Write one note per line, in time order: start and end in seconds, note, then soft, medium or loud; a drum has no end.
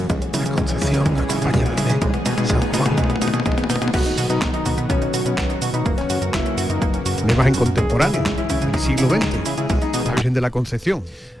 0.10 0.19 C#2 loud
0.10 2.00 E3 medium
0.10 3.90 G#3 medium
0.10 0.21 G#3 loud
0.10 2.00 C#4 medium
0.10 3.90 G#4 medium
0.10 kick loud
0.10 closed hi-hat medium
0.10 mid tom medium
0.10 cabasa soft
0.22 0.32 C#4 medium
0.22 closed hi-hat soft
0.22 cabasa soft
0.34 0.43 C#3 loud
0.34 0.44 E4 medium
0.34 open hi-hat loud
0.34 mid tom medium
0.34 cabasa medium
0.46 0.55 C#3 medium
0.46 0.57 G#4 medium
0.46 closed hi-hat soft
0.46 cabasa soft
0.58 0.67 C#2 medium
0.58 0.69 G#3 loud
0.58 kick loud
0.58 closed hi-hat medium
0.58 mid tom medium
0.58 cabasa soft
0.70 0.80 C#4 medium
0.70 closed hi-hat soft
0.70 cabasa soft
0.82 0.91 C#3 loud
0.82 0.92 E4 loud
0.82 kick medium
0.82 open hi-hat medium
0.82 mid tom medium
0.82 cabasa medium
0.94 1.03 C#3 medium
0.94 1.05 G#4 medium
0.94 closed hi-hat soft
0.94 cabasa soft
1.06 1.24 C#2 loud
1.06 1.17 G#3 loud
1.06 kick loud
1.06 closed hi-hat medium
1.06 mid tom medium
1.06 cabasa soft
1.18 1.28 C#4 medium
1.18 closed hi-hat soft
1.18 cabasa soft
1.30 1.39 C#3 medium
1.30 1.40 E4 loud
1.30 open hi-hat loud
1.30 mid tom medium
1.30 cabasa medium
1.42 1.51 C#3 medium
1.42 1.53 G#4 medium
1.42 closed hi-hat soft
1.42 cabasa soft
1.54 1.63 C#2 loud
1.54 1.65 G#3 loud
1.54 kick loud
1.54 closed hi-hat medium
1.54 mid tom medium
1.54 cabasa soft
1.66 1.76 C#4 medium
1.66 closed hi-hat soft
1.66 cabasa soft
1.78 1.87 C#3 medium
1.78 1.88 E4 loud
1.78 open hi-hat medium
1.78 mid tom medium
1.78 cabasa medium
1.90 1.99 C#3 medium
1.90 2.01 G#4 medium
1.90 closed hi-hat soft
1.90 cabasa soft
2.02 2.11 B1 loud
2.02 3.92 D#3 medium
2.02 2.13 G#3 loud
2.02 3.92 B3 medium
2.02 kick loud
2.02 closed hi-hat medium
2.02 mid tom medium
2.02 cabasa soft
2.14 2.24 B3 medium
2.14 closed hi-hat soft
2.14 mid tom medium
2.14 cabasa soft
2.26 2.35 B2 loud
2.26 2.36 D#4 loud
2.26 open hi-hat loud
2.26 mid tom medium
2.26 cabasa medium
2.38 2.47 B2 medium
2.38 2.49 G#4 medium
2.38 closed hi-hat soft
2.38 mid tom medium
2.38 cabasa soft
2.50 2.59 B1 medium
2.50 2.61 G#3 loud
2.50 kick loud
2.50 closed hi-hat medium
2.50 mid tom loud
2.50 cabasa soft
2.62 2.72 B3 medium
2.62 closed hi-hat soft
2.62 mid tom medium
2.62 cabasa soft
2.74 2.83 B2 loud
2.74 2.84 D#4 loud
2.74 open hi-hat medium
2.74 mid tom loud
2.74 cabasa medium
2.86 2.95 B2 medium
2.86 2.97 G#4 medium
2.86 closed hi-hat soft
2.86 mid tom medium
2.86 cabasa soft
2.98 3.16 B1 medium
2.98 3.09 G#3 loud
2.98 kick loud
2.98 closed hi-hat medium
2.98 mid tom loud
2.98 cabasa soft
3.04 mid tom medium
3.10 3.20 B3 medium
3.10 closed hi-hat soft
3.10 mid tom medium
3.10 cabasa soft
3.16 mid tom medium
3.22 3.31 B2 medium
3.22 3.32 D#4 loud
3.22 open hi-hat loud
3.22 mid tom loud
3.22 cabasa medium
3.28 mid tom medium
3.34 3.43 B2 medium
3.34 3.45 G#4 medium
3.34 closed hi-hat soft
3.34 mid tom medium
3.34 cabasa soft
3.40 mid tom medium
3.46 3.55 B1 medium
3.46 3.57 G#3 medium
3.46 kick loud
3.46 closed hi-hat medium
3.46 mid tom loud
3.46 cabasa soft
3.52 mid tom loud
3.58 3.68 B3 medium
3.58 closed hi-hat soft
3.58 mid tom medium
3.58 cabasa soft
3.64 mid tom medium
3.70 3.79 B2 medium
3.70 3.80 D#4 loud
3.70 open hi-hat medium
3.70 mid tom loud
3.70 cabasa medium
3.76 mid tom medium
3.82 3.91 B2 medium
3.82 3.93 G#4 medium
3.82 closed hi-hat soft
3.82 mid tom medium
3.82 cabasa soft
3.88 mid tom loud
3.94 4.03 B1 loud
3.94 5.84 D#3 medium
3.94 7.74 F#3 medium
3.94 5.84 B3 medium
3.94 4.05 B3 loud
3.94 4.17 F#4 loud
3.94 7.74 F#4 medium
3.94 kick loud
3.94 closed hi-hat medium
3.94 crash loud
3.94 cabasa soft
4.06 4.16 D#4 medium
4.06 closed hi-hat soft
4.06 cabasa soft
4.18 4.27 B2 loud
4.18 4.28 F#4 loud
4.18 open hi-hat loud
4.18 cabasa medium
4.30 4.39 B2 medium
4.30 4.45 D#4 medium
4.30 4.41 B4 medium
4.30 closed hi-hat soft
4.30 cabasa soft
4.42 4.51 B1 medium
4.42 4.53 B3 loud
4.42 kick loud
4.42 snare loud
4.42 clap medium
4.42 closed hi-hat medium
4.42 cabasa soft
4.54 4.77 D#4 medium
4.54 4.64 D#4 medium
4.54 closed hi-hat soft
4.54 cabasa soft
4.66 4.75 B2 loud
4.66 4.76 F#4 loud
4.66 kick medium
4.66 open hi-hat medium
4.66 cabasa medium
4.78 4.87 B2 medium
4.78 4.89 B4 medium
4.78 closed hi-hat soft
4.78 cabasa soft
4.90 5.08 B1 medium
4.90 5.01 B3 loud
4.90 5.13 C#4 loud
4.90 kick loud
4.90 closed hi-hat medium
4.90 cabasa soft
5.02 5.12 D#4 medium
5.02 closed hi-hat soft
5.02 cabasa soft
5.14 5.23 B2 medium
5.14 5.24 F#4 loud
5.14 open hi-hat loud
5.14 cabasa medium
5.26 5.35 B2 medium
5.26 5.57 C#4 medium
5.26 5.37 B4 medium
5.26 closed hi-hat soft
5.26 cabasa soft
5.38 5.47 B1 loud
5.38 5.49 B3 loud
5.38 kick loud
5.38 snare loud
5.38 clap loud
5.38 closed hi-hat medium
5.38 cabasa soft
5.50 5.60 D#4 medium
5.50 closed hi-hat soft
5.50 cabasa soft
5.62 5.71 B2 medium
5.62 5.72 F#4 loud
5.62 open hi-hat medium
5.62 cabasa medium
5.74 5.83 B2 loud
5.74 5.89 D#4 medium
5.74 5.85 B4 medium
5.74 closed hi-hat soft
5.74 cabasa soft
5.86 5.95 F#1 loud
5.86 7.76 C#3 medium
5.86 7.76 A#3 medium
5.86 5.97 A#3 loud
5.86 kick loud
5.86 closed hi-hat medium
5.86 cabasa soft
5.98 6.21 C#4 medium
5.98 6.08 C#4 medium
5.98 closed hi-hat soft
5.98 cabasa soft
6.10 6.19 F#2 loud
6.10 6.20 F#4 loud
6.10 open hi-hat loud
6.10 cabasa medium
6.22 6.31 F#2 medium
6.22 6.33 A#4 medium
6.22 closed hi-hat soft
6.22 cabasa soft
6.34 6.43 F#1 medium
6.34 6.45 A#3 loud
6.34 6.57 E4 loud
6.34 kick loud
6.34 snare loud
6.34 clap loud
6.34 closed hi-hat medium
6.34 cabasa soft
6.46 6.56 C#4 medium
6.46 closed hi-hat soft
6.46 cabasa soft
6.58 6.67 F#2 loud
6.58 6.68 F#4 loud
6.58 open hi-hat medium
6.58 cabasa medium
6.70 6.79 F#2 medium
6.70 6.93 D#4 medium
6.70 6.81 A#4 medium
6.70 closed hi-hat soft
6.70 cabasa soft
6.82 7.00 F#1 medium
6.82 6.93 A#3 loud
6.82 kick loud
6.82 closed hi-hat medium
6.82 cabasa soft
6.94 7.04 C#4 medium
6.94 closed hi-hat soft
6.94 cabasa soft
7.06 7.15 F#2 medium
7.06 7.16 F#4 loud
7.06 open hi-hat loud
7.06 cabasa medium
7.18 7.27 F#2 medium
7.18 7.29 A#4 medium
7.18 closed hi-hat soft
7.18 cabasa soft
7.30 7.48 F#1 loud
7.30 7.41 A#3 loud
7.30 kick loud
7.30 snare loud
7.30 clap medium
7.30 closed hi-hat medium
7.30 cabasa soft
7.42 7.52 C#4 medium
7.42 7.65 F#4 medium
7.42 closed hi-hat soft
7.42 cabasa soft
7.54 7.63 F#2 medium
7.54 7.64 F#4 loud
7.54 open hi-hat medium
7.54 cabasa medium
7.66 7.75 F#2 loud
7.66 7.77 A#4 medium
7.66 closed hi-hat soft
7.66 cabasa soft
7.78 7.87 C#2 loud
7.78 9.68 E3 medium
7.78 10.22 G#3 medium
7.78 7.89 G#3 loud
7.78 9.68 C#4 medium
7.78 8.01 G#4 loud
7.78 10.22 G#4 medium
7.78 kick loud
7.78 closed hi-hat medium
7.78 cabasa soft
7.90 8.00 C#4 medium
7.90 closed hi-hat soft
7.90 cabasa soft
8.02 8.11 C#3 loud
8.02 8.12 E4 loud
8.02 open hi-hat loud
8.02 cabasa medium
8.14 8.23 C#3 medium
8.14 8.29 E4 loud
8.14 8.25 G#4 medium
8.14 closed hi-hat soft
8.14 cabasa soft
8.26 8.35 C#2 medium
8.26 8.37 G#3 loud
8.26 kick loud
8.26 snare loud
8.26 clap medium
8.26 closed hi-hat medium
8.26 cabasa soft
8.38 8.48 C#4 medium
8.38 8.61 E4 medium
8.38 closed hi-hat soft
8.38 cabasa soft
8.50 8.59 C#3 loud
8.50 8.60 E4 loud
8.50 kick medium
8.50 open hi-hat medium
8.50 cabasa medium
8.62 8.71 C#3 loud
8.62 8.73 G#4 medium
8.62 closed hi-hat soft
8.62 cabasa soft
8.73 8.92 C#2 loud
8.73 8.85 G#3 loud
8.73 8.97 D#4 loud
8.73 kick loud
8.73 closed hi-hat medium
8.73 cabasa soft
8.86 8.96 C#4 medium
8.86 closed hi-hat soft
8.86 cabasa soft
8.98 9.07 C#3 medium
8.98 9.08 E4 loud
8.98 open hi-hat loud
8.98 cabasa medium
9.10 9.19 C#3 medium
9.10 9.41 D#4 loud
9.10 9.21 G#4 medium
9.10 closed hi-hat soft
9.10 cabasa soft
9.22 9.31 C#2 loud
9.22 9.33 G#3 medium
9.22 kick loud
9.22 snare loud
9.22 clap medium
9.22 closed hi-hat medium
9.22 cabasa soft
9.34 9.44 C#4 medium
9.34 closed hi-hat soft
9.34 cabasa soft
9.46 9.55 C#3 medium
9.46 9.56 E4 loud
9.46 open hi-hat medium
9.46 cabasa medium
9.58 9.67 C#3 loud
9.58 9.73 E4 medium
9.58 9.69 G#4 medium
9.58 closed hi-hat soft
9.58 cabasa soft
9.70 9.79 B1 loud
9.70 10.22 D#3 medium
9.70 9.81 G#3 loud
9.70 10.22 B3 medium
9.70 kick loud
9.70 closed hi-hat medium
9.70 cabasa soft
9.82 9.92 B3 medium
9.82 10.05 D#4 loud
9.82 closed hi-hat soft
9.82 cabasa soft
9.94 10.03 B2 loud
9.94 10.04 D#4 loud
9.94 open hi-hat loud
9.94 cabasa medium
10.06 10.15 B2 medium
10.06 10.17 G#4 medium
10.06 closed hi-hat soft
10.06 cabasa soft
10.18 10.22 B1 medium
10.18 10.22 G#3 loud
10.18 10.22 F#4 medium
10.18 kick loud
10.18 snare loud
10.18 clap medium
10.18 closed hi-hat medium
10.18 cabasa soft